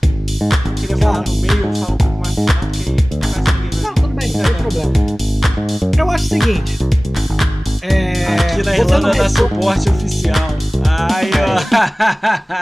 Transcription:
<<
  \new Staff \with { instrumentName = "Fingered electric bass" } { \clef bass \time 4/4 \key aes \major \tempo 4 = 122 aes,,8. aes,16 r16 aes,,16 r16 c,16 aes,16 r16 aes,,8. aes,16 r16 aes,,16 | aes,,8. aes,16 r16 aes,,16 r16 c,16 r16 d,16 aes,,16 aes,,8. aes,,16 r16 | aes,,8. aes,16 r16 aes,,16 r16 c,16 aes,16 r16 aes,,8. aes,16 r16 ges,16 | aes,,8. aes,16 r16 aes,,16 r16 c,16 r16 c,16 aes,,16 aes,,8. aes,,16 r16 |
aes,,8. aes,16 r16 aes,,16 r16 c,16 aes,16 r16 aes,,8. aes,16 r16 aes,,16 | aes,,8. aes,16 r16 aes,,16 r16 c,16 r16 d,16 r8. aes,16 r8 | }
  \new DrumStaff \with { instrumentName = "Drums" } \drummode { \time 4/4 <hh bd>8 hho8 <hc hh bd>16 hh16 hho16 hh16 <hh bd>16 hh16 hho8 <hc hh bd>8 hho16 hh16 | <hh bd>8 hho8 <hc hh bd>16 hh16 hho16 hh16 <hh bd>16 hh16 <hc hho>16 hh16 <hc hh bd>8 hho16 hh16 | <hh bd>8 hho8 <hc hh bd>16 hh16 hho16 hh16 <hh bd>16 hh16 hho8 <hc hh bd>8 hho16 hh16 | <hh bd>8 hho8 <hc hh bd>16 hh16 hho16 hh16 <hh bd>16 hh16 <hc hho>8 <hc hh bd>8 hho16 hh16 |
<hh bd>8 hho8 <hc hh bd>16 hh16 hho16 hh16 <hh bd>16 hh16 hho8 <hc hh bd>8 hho16 hh16 | <hh bd>16 hh16 hho16 <hh bd>16 <hc hh bd>16 hh16 hho16 hh16 <hh bd>16 hh16 <hho sn>16 sn16 <hc hh bd sn>16 sn16 hho16 <hh sn>16 | }
>>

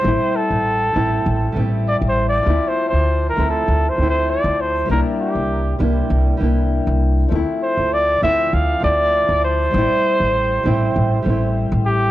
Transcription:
<<
  \new Staff \with { instrumentName = "Flugelhorn" } { \time 4/4 \key d \minor \tempo 4 = 99 c''8 a'2 r8 \tuplet 3/2 { d''8 c''8 d''8~ } | \tuplet 3/2 { d''8 c''8 c''8~ c''8 bes'8 a'8~ a'8 c''8 c''8 } d''8 c''8 | bes'8 g'4 r2 r8 | r8 c''8 d''8 e''8 f''8 d''4 c''8~ |
c''2. r8 g'8 | }
  \new Staff \with { instrumentName = "Nylon-string guitar" } { \time 4/4 \key d \minor <g a c' e'>4. <g a c' e'>4 <g a c' e'>4. | <f a c' e'>4. <f a c' e'>4 <f a c' e'>4. | <g bes d' e'>4. <g bes d' e'>4 <g bes d' e'>4. | <f a c' e'>4. <f a c' e'>4 <f a c' e'>4. |
<g a c' e'>4. <g a c' e'>4 <g a c' e'>4. | }
  \new Staff \with { instrumentName = "Upright bass" } { \clef bass \time 4/4 \key d \minor a,,16 r8 a,,8 r16 a,,16 r16 a,,16 r16 a,,8 r16 a,,8 r16 | d,16 r8 d,8 r16 d,16 r16 d,16 r16 d,8 r16 d,8 r16 | c,16 r8 c,8 r16 c,16 r16 c,16 r16 c,8 r16 c,8 r16 | d,16 r8 d,8 r16 d,16 r16 d,16 r16 d,8 r16 d,8 r16 |
a,,16 r8 a,,8 r16 a,,16 r16 a,,16 r16 a,,8 r16 a,,8 r16 | }
>>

